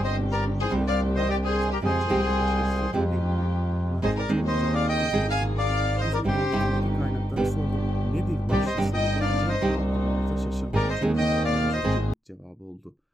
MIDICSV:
0, 0, Header, 1, 6, 480
1, 0, Start_track
1, 0, Key_signature, -3, "minor"
1, 0, Tempo, 553506
1, 1589, Time_signature, 4, 2, 24, 8
1, 4940, Tempo, 558659
1, 10473, End_track
2, 0, Start_track
2, 0, Title_t, "Bandoneon"
2, 0, Program_c, 0, 23
2, 36, Note_on_c, 0, 72, 60
2, 40, Note_on_c, 0, 75, 74
2, 141, Note_off_c, 0, 72, 0
2, 144, Note_off_c, 0, 75, 0
2, 276, Note_on_c, 0, 70, 60
2, 285, Note_on_c, 0, 74, 82
2, 382, Note_off_c, 0, 70, 0
2, 389, Note_off_c, 0, 74, 0
2, 524, Note_on_c, 0, 68, 65
2, 536, Note_on_c, 0, 72, 83
2, 629, Note_off_c, 0, 68, 0
2, 638, Note_off_c, 0, 72, 0
2, 758, Note_on_c, 0, 74, 69
2, 770, Note_on_c, 0, 77, 84
2, 864, Note_off_c, 0, 74, 0
2, 874, Note_off_c, 0, 77, 0
2, 996, Note_on_c, 0, 72, 62
2, 1011, Note_on_c, 0, 75, 78
2, 1105, Note_off_c, 0, 72, 0
2, 1119, Note_on_c, 0, 67, 70
2, 1123, Note_off_c, 0, 75, 0
2, 1132, Note_on_c, 0, 74, 88
2, 1171, Note_off_c, 0, 67, 0
2, 1181, Note_off_c, 0, 74, 0
2, 1251, Note_on_c, 0, 68, 60
2, 1267, Note_on_c, 0, 72, 79
2, 1464, Note_off_c, 0, 68, 0
2, 1472, Note_off_c, 0, 72, 0
2, 1491, Note_on_c, 0, 67, 57
2, 1503, Note_on_c, 0, 70, 70
2, 1540, Note_off_c, 0, 67, 0
2, 1549, Note_off_c, 0, 70, 0
2, 1603, Note_on_c, 0, 68, 59
2, 1615, Note_on_c, 0, 72, 83
2, 2517, Note_off_c, 0, 68, 0
2, 2522, Note_off_c, 0, 72, 0
2, 3511, Note_on_c, 0, 72, 65
2, 3511, Note_on_c, 0, 75, 83
2, 3562, Note_off_c, 0, 72, 0
2, 3562, Note_off_c, 0, 75, 0
2, 3632, Note_on_c, 0, 74, 76
2, 3635, Note_on_c, 0, 70, 57
2, 3737, Note_off_c, 0, 74, 0
2, 3739, Note_off_c, 0, 70, 0
2, 3881, Note_on_c, 0, 72, 60
2, 3882, Note_on_c, 0, 75, 77
2, 4094, Note_off_c, 0, 72, 0
2, 4116, Note_on_c, 0, 74, 66
2, 4117, Note_off_c, 0, 75, 0
2, 4120, Note_on_c, 0, 77, 85
2, 4220, Note_off_c, 0, 74, 0
2, 4222, Note_off_c, 0, 77, 0
2, 4239, Note_on_c, 0, 75, 80
2, 4241, Note_on_c, 0, 79, 98
2, 4565, Note_off_c, 0, 75, 0
2, 4566, Note_off_c, 0, 79, 0
2, 4599, Note_on_c, 0, 77, 78
2, 4607, Note_on_c, 0, 80, 100
2, 4703, Note_off_c, 0, 77, 0
2, 4709, Note_off_c, 0, 80, 0
2, 4839, Note_on_c, 0, 74, 73
2, 4848, Note_on_c, 0, 77, 91
2, 5166, Note_off_c, 0, 74, 0
2, 5205, Note_off_c, 0, 77, 0
2, 5205, Note_on_c, 0, 72, 64
2, 5209, Note_on_c, 0, 75, 77
2, 5305, Note_off_c, 0, 72, 0
2, 5307, Note_off_c, 0, 75, 0
2, 5318, Note_on_c, 0, 70, 57
2, 5325, Note_on_c, 0, 74, 76
2, 5368, Note_off_c, 0, 70, 0
2, 5373, Note_off_c, 0, 74, 0
2, 5440, Note_on_c, 0, 67, 62
2, 5442, Note_on_c, 0, 72, 71
2, 5875, Note_off_c, 0, 67, 0
2, 5876, Note_off_c, 0, 72, 0
2, 7368, Note_on_c, 0, 74, 74
2, 7371, Note_on_c, 0, 67, 58
2, 7471, Note_off_c, 0, 74, 0
2, 7472, Note_off_c, 0, 67, 0
2, 7485, Note_on_c, 0, 72, 57
2, 7494, Note_on_c, 0, 75, 74
2, 7589, Note_off_c, 0, 72, 0
2, 7596, Note_off_c, 0, 75, 0
2, 7724, Note_on_c, 0, 75, 68
2, 7728, Note_on_c, 0, 79, 81
2, 7940, Note_off_c, 0, 75, 0
2, 7943, Note_off_c, 0, 79, 0
2, 7953, Note_on_c, 0, 74, 64
2, 7965, Note_on_c, 0, 77, 78
2, 8174, Note_off_c, 0, 74, 0
2, 8197, Note_on_c, 0, 72, 56
2, 8201, Note_on_c, 0, 75, 73
2, 8204, Note_off_c, 0, 77, 0
2, 8417, Note_off_c, 0, 72, 0
2, 8419, Note_off_c, 0, 75, 0
2, 9284, Note_on_c, 0, 70, 63
2, 9291, Note_on_c, 0, 74, 83
2, 9388, Note_off_c, 0, 70, 0
2, 9403, Note_off_c, 0, 74, 0
2, 9409, Note_on_c, 0, 72, 61
2, 9412, Note_on_c, 0, 75, 77
2, 9512, Note_off_c, 0, 72, 0
2, 9515, Note_off_c, 0, 75, 0
2, 9652, Note_on_c, 0, 75, 68
2, 9653, Note_on_c, 0, 79, 91
2, 9863, Note_off_c, 0, 75, 0
2, 9864, Note_off_c, 0, 79, 0
2, 9883, Note_on_c, 0, 77, 88
2, 9885, Note_on_c, 0, 74, 69
2, 10098, Note_off_c, 0, 74, 0
2, 10120, Note_off_c, 0, 77, 0
2, 10124, Note_on_c, 0, 75, 78
2, 10126, Note_on_c, 0, 72, 58
2, 10335, Note_off_c, 0, 75, 0
2, 10336, Note_off_c, 0, 72, 0
2, 10473, End_track
3, 0, Start_track
3, 0, Title_t, "Violin section"
3, 0, Program_c, 1, 48
3, 27, Note_on_c, 1, 72, 67
3, 135, Note_off_c, 1, 72, 0
3, 279, Note_on_c, 1, 70, 63
3, 384, Note_off_c, 1, 70, 0
3, 527, Note_on_c, 1, 68, 71
3, 631, Note_off_c, 1, 68, 0
3, 761, Note_on_c, 1, 74, 77
3, 867, Note_off_c, 1, 74, 0
3, 1005, Note_on_c, 1, 72, 70
3, 1109, Note_off_c, 1, 72, 0
3, 1134, Note_on_c, 1, 67, 71
3, 1182, Note_off_c, 1, 67, 0
3, 1248, Note_on_c, 1, 68, 67
3, 1462, Note_off_c, 1, 68, 0
3, 1484, Note_on_c, 1, 67, 60
3, 1535, Note_off_c, 1, 67, 0
3, 1598, Note_on_c, 1, 68, 72
3, 2514, Note_off_c, 1, 68, 0
3, 3493, Note_on_c, 1, 72, 73
3, 3548, Note_off_c, 1, 72, 0
3, 3615, Note_on_c, 1, 70, 64
3, 3724, Note_off_c, 1, 70, 0
3, 3861, Note_on_c, 1, 72, 69
3, 4083, Note_off_c, 1, 72, 0
3, 4115, Note_on_c, 1, 74, 73
3, 4219, Note_off_c, 1, 74, 0
3, 4228, Note_on_c, 1, 75, 87
3, 4559, Note_off_c, 1, 75, 0
3, 4595, Note_on_c, 1, 77, 84
3, 4700, Note_off_c, 1, 77, 0
3, 4829, Note_on_c, 1, 74, 83
3, 5160, Note_off_c, 1, 74, 0
3, 5185, Note_on_c, 1, 72, 71
3, 5294, Note_off_c, 1, 72, 0
3, 5306, Note_on_c, 1, 70, 65
3, 5359, Note_off_c, 1, 70, 0
3, 5433, Note_on_c, 1, 67, 68
3, 5871, Note_off_c, 1, 67, 0
3, 7358, Note_on_c, 1, 67, 65
3, 7465, Note_off_c, 1, 67, 0
3, 7482, Note_on_c, 1, 72, 59
3, 7587, Note_off_c, 1, 72, 0
3, 7729, Note_on_c, 1, 75, 75
3, 7943, Note_off_c, 1, 75, 0
3, 7972, Note_on_c, 1, 74, 70
3, 8185, Note_off_c, 1, 74, 0
3, 8211, Note_on_c, 1, 72, 57
3, 8424, Note_off_c, 1, 72, 0
3, 9285, Note_on_c, 1, 70, 75
3, 9389, Note_off_c, 1, 70, 0
3, 9401, Note_on_c, 1, 72, 63
3, 9506, Note_off_c, 1, 72, 0
3, 9641, Note_on_c, 1, 75, 79
3, 9857, Note_off_c, 1, 75, 0
3, 9871, Note_on_c, 1, 74, 73
3, 10090, Note_off_c, 1, 74, 0
3, 10101, Note_on_c, 1, 72, 62
3, 10323, Note_off_c, 1, 72, 0
3, 10473, End_track
4, 0, Start_track
4, 0, Title_t, "String section"
4, 0, Program_c, 2, 48
4, 0, Note_on_c, 2, 60, 78
4, 0, Note_on_c, 2, 62, 67
4, 0, Note_on_c, 2, 67, 84
4, 586, Note_off_c, 2, 60, 0
4, 586, Note_off_c, 2, 62, 0
4, 586, Note_off_c, 2, 67, 0
4, 618, Note_on_c, 2, 62, 72
4, 619, Note_on_c, 2, 60, 79
4, 620, Note_on_c, 2, 67, 89
4, 1537, Note_off_c, 2, 60, 0
4, 1537, Note_off_c, 2, 62, 0
4, 1538, Note_off_c, 2, 67, 0
4, 1579, Note_on_c, 2, 56, 44
4, 1580, Note_on_c, 2, 65, 43
4, 1584, Note_on_c, 2, 67, 50
4, 1785, Note_off_c, 2, 56, 0
4, 1785, Note_off_c, 2, 65, 0
4, 1787, Note_off_c, 2, 67, 0
4, 1824, Note_on_c, 2, 56, 80
4, 1824, Note_on_c, 2, 65, 74
4, 1828, Note_on_c, 2, 79, 87
4, 2506, Note_off_c, 2, 56, 0
4, 2506, Note_off_c, 2, 65, 0
4, 2508, Note_off_c, 2, 79, 0
4, 2545, Note_on_c, 2, 56, 79
4, 2546, Note_on_c, 2, 65, 76
4, 2549, Note_on_c, 2, 67, 89
4, 3450, Note_off_c, 2, 56, 0
4, 3451, Note_off_c, 2, 65, 0
4, 3452, Note_off_c, 2, 67, 0
4, 3499, Note_on_c, 2, 60, 48
4, 3502, Note_on_c, 2, 63, 44
4, 3503, Note_on_c, 2, 68, 53
4, 3700, Note_off_c, 2, 60, 0
4, 3702, Note_off_c, 2, 63, 0
4, 3702, Note_off_c, 2, 68, 0
4, 3732, Note_on_c, 2, 60, 83
4, 3735, Note_on_c, 2, 63, 76
4, 3738, Note_on_c, 2, 68, 86
4, 4420, Note_off_c, 2, 60, 0
4, 4422, Note_off_c, 2, 63, 0
4, 4423, Note_off_c, 2, 68, 0
4, 4454, Note_on_c, 2, 60, 88
4, 4456, Note_on_c, 2, 63, 79
4, 4460, Note_on_c, 2, 68, 92
4, 5370, Note_off_c, 2, 60, 0
4, 5371, Note_off_c, 2, 63, 0
4, 5373, Note_off_c, 2, 68, 0
4, 5412, Note_on_c, 2, 60, 46
4, 5415, Note_on_c, 2, 67, 52
4, 5417, Note_on_c, 2, 63, 42
4, 5617, Note_off_c, 2, 60, 0
4, 5618, Note_off_c, 2, 67, 0
4, 5619, Note_off_c, 2, 63, 0
4, 5661, Note_on_c, 2, 60, 76
4, 5661, Note_on_c, 2, 67, 89
4, 5662, Note_on_c, 2, 63, 75
4, 6345, Note_off_c, 2, 60, 0
4, 6345, Note_off_c, 2, 63, 0
4, 6345, Note_off_c, 2, 67, 0
4, 6377, Note_on_c, 2, 59, 84
4, 6379, Note_on_c, 2, 62, 72
4, 6381, Note_on_c, 2, 67, 90
4, 7299, Note_off_c, 2, 59, 0
4, 7300, Note_off_c, 2, 62, 0
4, 7301, Note_off_c, 2, 67, 0
4, 7353, Note_on_c, 2, 60, 45
4, 7356, Note_on_c, 2, 62, 40
4, 7357, Note_on_c, 2, 63, 52
4, 7552, Note_off_c, 2, 60, 0
4, 7554, Note_off_c, 2, 62, 0
4, 7554, Note_off_c, 2, 63, 0
4, 7589, Note_on_c, 2, 60, 76
4, 7589, Note_on_c, 2, 62, 70
4, 7589, Note_on_c, 2, 63, 78
4, 8273, Note_off_c, 2, 60, 0
4, 8274, Note_off_c, 2, 62, 0
4, 8274, Note_off_c, 2, 63, 0
4, 8305, Note_on_c, 2, 62, 75
4, 8307, Note_on_c, 2, 60, 79
4, 8308, Note_on_c, 2, 63, 89
4, 9218, Note_off_c, 2, 62, 0
4, 9219, Note_off_c, 2, 60, 0
4, 9220, Note_off_c, 2, 63, 0
4, 9264, Note_on_c, 2, 58, 45
4, 9269, Note_on_c, 2, 60, 44
4, 9270, Note_on_c, 2, 68, 52
4, 9468, Note_off_c, 2, 58, 0
4, 9470, Note_off_c, 2, 60, 0
4, 9471, Note_off_c, 2, 68, 0
4, 9501, Note_on_c, 2, 58, 80
4, 9503, Note_on_c, 2, 60, 76
4, 9505, Note_on_c, 2, 68, 89
4, 10184, Note_off_c, 2, 58, 0
4, 10185, Note_off_c, 2, 60, 0
4, 10186, Note_off_c, 2, 68, 0
4, 10213, Note_on_c, 2, 58, 84
4, 10216, Note_on_c, 2, 60, 81
4, 10218, Note_on_c, 2, 68, 96
4, 10473, Note_off_c, 2, 58, 0
4, 10473, Note_off_c, 2, 60, 0
4, 10473, Note_off_c, 2, 68, 0
4, 10473, End_track
5, 0, Start_track
5, 0, Title_t, "Nylon-string guitar"
5, 0, Program_c, 3, 24
5, 610, Note_on_c, 3, 48, 77
5, 610, Note_on_c, 3, 55, 70
5, 614, Note_on_c, 3, 60, 72
5, 618, Note_on_c, 3, 62, 74
5, 623, Note_on_c, 3, 67, 74
5, 696, Note_off_c, 3, 48, 0
5, 697, Note_off_c, 3, 55, 0
5, 698, Note_off_c, 3, 60, 0
5, 701, Note_off_c, 3, 62, 0
5, 703, Note_off_c, 3, 67, 0
5, 1576, Note_on_c, 3, 48, 60
5, 1580, Note_on_c, 3, 53, 60
5, 1581, Note_on_c, 3, 56, 55
5, 1585, Note_on_c, 3, 60, 58
5, 1585, Note_on_c, 3, 67, 57
5, 1729, Note_off_c, 3, 48, 0
5, 1731, Note_off_c, 3, 53, 0
5, 1731, Note_off_c, 3, 56, 0
5, 1733, Note_off_c, 3, 60, 0
5, 1733, Note_off_c, 3, 67, 0
5, 1816, Note_on_c, 3, 48, 80
5, 1818, Note_on_c, 3, 56, 81
5, 1821, Note_on_c, 3, 60, 87
5, 1822, Note_on_c, 3, 53, 83
5, 1826, Note_on_c, 3, 67, 87
5, 1899, Note_off_c, 3, 48, 0
5, 1900, Note_off_c, 3, 56, 0
5, 1902, Note_off_c, 3, 53, 0
5, 1902, Note_off_c, 3, 60, 0
5, 1905, Note_off_c, 3, 67, 0
5, 2540, Note_on_c, 3, 48, 69
5, 2546, Note_on_c, 3, 53, 70
5, 2547, Note_on_c, 3, 56, 72
5, 2550, Note_on_c, 3, 60, 81
5, 2553, Note_on_c, 3, 67, 81
5, 2619, Note_off_c, 3, 48, 0
5, 2622, Note_off_c, 3, 53, 0
5, 2622, Note_off_c, 3, 56, 0
5, 2624, Note_off_c, 3, 60, 0
5, 2625, Note_off_c, 3, 67, 0
5, 3488, Note_on_c, 3, 51, 67
5, 3488, Note_on_c, 3, 56, 61
5, 3490, Note_on_c, 3, 60, 64
5, 3494, Note_on_c, 3, 63, 71
5, 3501, Note_on_c, 3, 68, 69
5, 3640, Note_off_c, 3, 51, 0
5, 3640, Note_off_c, 3, 56, 0
5, 3641, Note_off_c, 3, 60, 0
5, 3643, Note_off_c, 3, 63, 0
5, 3646, Note_off_c, 3, 68, 0
5, 3717, Note_on_c, 3, 51, 83
5, 3722, Note_on_c, 3, 56, 92
5, 3723, Note_on_c, 3, 60, 84
5, 3725, Note_on_c, 3, 63, 85
5, 3727, Note_on_c, 3, 68, 87
5, 3805, Note_off_c, 3, 51, 0
5, 3808, Note_off_c, 3, 56, 0
5, 3808, Note_off_c, 3, 60, 0
5, 3809, Note_off_c, 3, 63, 0
5, 3810, Note_off_c, 3, 68, 0
5, 4446, Note_on_c, 3, 51, 75
5, 4452, Note_on_c, 3, 56, 78
5, 4453, Note_on_c, 3, 60, 82
5, 4455, Note_on_c, 3, 63, 84
5, 4456, Note_on_c, 3, 68, 90
5, 4531, Note_off_c, 3, 51, 0
5, 4533, Note_off_c, 3, 56, 0
5, 4534, Note_off_c, 3, 60, 0
5, 4535, Note_off_c, 3, 63, 0
5, 4536, Note_off_c, 3, 68, 0
5, 5409, Note_on_c, 3, 48, 61
5, 5413, Note_on_c, 3, 60, 62
5, 5416, Note_on_c, 3, 55, 61
5, 5418, Note_on_c, 3, 67, 65
5, 5422, Note_on_c, 3, 63, 62
5, 5561, Note_off_c, 3, 48, 0
5, 5563, Note_off_c, 3, 60, 0
5, 5564, Note_off_c, 3, 55, 0
5, 5565, Note_off_c, 3, 67, 0
5, 5567, Note_off_c, 3, 63, 0
5, 5649, Note_on_c, 3, 48, 84
5, 5652, Note_on_c, 3, 55, 88
5, 5657, Note_on_c, 3, 60, 82
5, 5660, Note_on_c, 3, 63, 85
5, 5661, Note_on_c, 3, 67, 89
5, 5731, Note_off_c, 3, 48, 0
5, 5733, Note_off_c, 3, 55, 0
5, 5735, Note_off_c, 3, 60, 0
5, 5737, Note_off_c, 3, 63, 0
5, 5737, Note_off_c, 3, 67, 0
5, 6370, Note_on_c, 3, 47, 70
5, 6371, Note_on_c, 3, 50, 68
5, 6373, Note_on_c, 3, 55, 77
5, 6378, Note_on_c, 3, 59, 79
5, 6380, Note_on_c, 3, 67, 75
5, 6454, Note_off_c, 3, 47, 0
5, 6454, Note_off_c, 3, 50, 0
5, 6455, Note_off_c, 3, 55, 0
5, 6458, Note_off_c, 3, 59, 0
5, 6459, Note_off_c, 3, 67, 0
5, 7338, Note_on_c, 3, 48, 62
5, 7338, Note_on_c, 3, 51, 56
5, 7344, Note_on_c, 3, 55, 58
5, 7347, Note_on_c, 3, 62, 66
5, 7347, Note_on_c, 3, 67, 60
5, 7490, Note_off_c, 3, 48, 0
5, 7490, Note_off_c, 3, 51, 0
5, 7493, Note_off_c, 3, 55, 0
5, 7495, Note_off_c, 3, 62, 0
5, 7495, Note_off_c, 3, 67, 0
5, 7583, Note_on_c, 3, 48, 77
5, 7584, Note_on_c, 3, 55, 81
5, 7585, Note_on_c, 3, 51, 72
5, 7588, Note_on_c, 3, 62, 81
5, 7591, Note_on_c, 3, 67, 92
5, 7663, Note_off_c, 3, 48, 0
5, 7664, Note_off_c, 3, 51, 0
5, 7664, Note_off_c, 3, 55, 0
5, 7666, Note_off_c, 3, 62, 0
5, 7668, Note_off_c, 3, 67, 0
5, 8304, Note_on_c, 3, 55, 80
5, 8306, Note_on_c, 3, 48, 70
5, 8308, Note_on_c, 3, 51, 76
5, 8310, Note_on_c, 3, 62, 82
5, 8316, Note_on_c, 3, 67, 84
5, 8385, Note_off_c, 3, 48, 0
5, 8385, Note_off_c, 3, 55, 0
5, 8386, Note_off_c, 3, 51, 0
5, 8388, Note_off_c, 3, 62, 0
5, 8391, Note_off_c, 3, 67, 0
5, 9266, Note_on_c, 3, 51, 64
5, 9267, Note_on_c, 3, 56, 58
5, 9271, Note_on_c, 3, 60, 60
5, 9273, Note_on_c, 3, 68, 66
5, 9414, Note_off_c, 3, 51, 0
5, 9415, Note_off_c, 3, 56, 0
5, 9417, Note_off_c, 3, 60, 0
5, 9418, Note_off_c, 3, 68, 0
5, 9511, Note_on_c, 3, 51, 82
5, 9516, Note_on_c, 3, 56, 89
5, 9517, Note_on_c, 3, 60, 93
5, 9522, Note_on_c, 3, 68, 96
5, 9587, Note_off_c, 3, 51, 0
5, 9590, Note_off_c, 3, 56, 0
5, 9590, Note_off_c, 3, 60, 0
5, 9593, Note_off_c, 3, 68, 0
5, 10215, Note_on_c, 3, 51, 73
5, 10223, Note_on_c, 3, 56, 81
5, 10224, Note_on_c, 3, 68, 83
5, 10225, Note_on_c, 3, 60, 88
5, 10296, Note_off_c, 3, 51, 0
5, 10300, Note_off_c, 3, 56, 0
5, 10300, Note_off_c, 3, 68, 0
5, 10301, Note_off_c, 3, 60, 0
5, 10473, End_track
6, 0, Start_track
6, 0, Title_t, "Double bass"
6, 0, Program_c, 4, 43
6, 0, Note_on_c, 4, 31, 87
6, 589, Note_off_c, 4, 31, 0
6, 622, Note_on_c, 4, 36, 89
6, 1539, Note_off_c, 4, 36, 0
6, 1586, Note_on_c, 4, 41, 62
6, 1788, Note_off_c, 4, 41, 0
6, 1826, Note_on_c, 4, 36, 92
6, 2507, Note_off_c, 4, 36, 0
6, 2543, Note_on_c, 4, 41, 89
6, 3449, Note_off_c, 4, 41, 0
6, 3498, Note_on_c, 4, 32, 61
6, 3699, Note_off_c, 4, 32, 0
6, 3735, Note_on_c, 4, 39, 93
6, 4421, Note_off_c, 4, 39, 0
6, 4455, Note_on_c, 4, 32, 88
6, 5370, Note_off_c, 4, 32, 0
6, 5419, Note_on_c, 4, 31, 63
6, 5620, Note_off_c, 4, 31, 0
6, 5654, Note_on_c, 4, 31, 94
6, 6342, Note_off_c, 4, 31, 0
6, 6375, Note_on_c, 4, 31, 88
6, 7298, Note_off_c, 4, 31, 0
6, 7351, Note_on_c, 4, 36, 61
6, 7551, Note_off_c, 4, 36, 0
6, 7593, Note_on_c, 4, 31, 82
6, 8276, Note_off_c, 4, 31, 0
6, 8316, Note_on_c, 4, 36, 91
6, 9223, Note_off_c, 4, 36, 0
6, 9272, Note_on_c, 4, 32, 64
6, 9472, Note_off_c, 4, 32, 0
6, 9508, Note_on_c, 4, 39, 91
6, 10187, Note_off_c, 4, 39, 0
6, 10226, Note_on_c, 4, 32, 97
6, 10473, Note_off_c, 4, 32, 0
6, 10473, End_track
0, 0, End_of_file